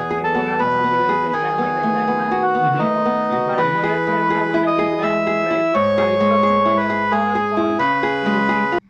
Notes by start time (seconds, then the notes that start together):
Already playing: E2 B3 G#4
0.11 G#4
0.24 A4
0.35 B3
0.59 B2 B4
0.84 B3
1.09 G#4
1.33 D#3 G#4
1.58 B3
1.83 A3
2.08 B3
2.32 F#4
2.42 F#4
2.55 B3
2.79 A3 D#4
3.06 B3
3.32 F#4
3.58 E3 B4
3.83 G#4
4.07 G#3
4.30 G#4
4.54 E4
4.67 D#5
4.79 G#4
5.03 G#3 E5
5.27 G#4
5.50 E4
5.74 G#2 C#5
5.98 G#4
6.20 G#3
6.43 G#4
6.65 E4
6.77 B4
6.90 G#4
7.11 G#3 G#4
7.35 G#4
7.57 E4
7.79 C#3 B4
8.03 G#4
8.26 G#3
8.49 G#4
8.72 F4